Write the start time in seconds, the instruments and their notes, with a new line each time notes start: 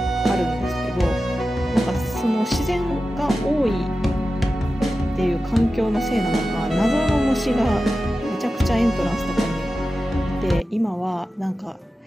Already playing: string section F#3 B3 D#4, felt piano B3 F#4, violin F#5
0.06 sub bass A#1
0.24 felt piano B3, snare
0.63 sub bass B1, felt piano F#4, violin D#5
1.00 sub bass B1, felt piano B3, violin C#5, kick, floor tom
1.38 felt piano F#4, violin B4
1.57 floor tom
1.76 felt piano B3, snare
1.95 floor tom
2.14 felt piano F#4, violin A4
2.52 sub bass F#1, felt piano F#3, string section F#3 A3 F#4, kick, floor tom
2.90 felt piano C#4
3.10 sub bass E1
3.28 felt piano F#4, snare
3.66 sub bass F#1, felt piano F#3
4.04 sub bass F#1, felt piano C#4, kick, floor tom
4.42 felt piano F#4, kick
4.61 floor tom
4.80 felt piano C#4, snare
5.00 floor tom
5.19 felt piano F#4
5.56 sub bass E1, felt piano E3, string section G#3 B3 G#4, kick, floor tom
5.94 felt piano B3, violin F#5
6.14 sub bass D#1
6.32 felt piano D#3, snare
6.70 sub bass E1, felt piano B4, violin E5
7.08 sub bass E1, felt piano G#4, kick, floor tom
7.46 felt piano B3
7.65 violin D#5, floor tom
7.85 felt piano G#4, snare
8.04 floor tom
8.23 felt piano D#4, violin C#5
8.60 sub bass F#1, felt piano F#3, string section A#3 C#4, kick, floor tom
8.99 felt piano C#4
9.17 sub bass E1
9.37 felt piano A#4, snare
9.74 sub bass F#1, felt piano F#3
10.12 sub bass F#1, felt piano C#4, floor tom
10.50 felt piano A#4 A#5, kick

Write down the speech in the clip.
あるんですけど、なんかその自然が多いっていう環境のせいなのか、謎の虫がめちゃくちゃエントランスとかにいて、今はなんか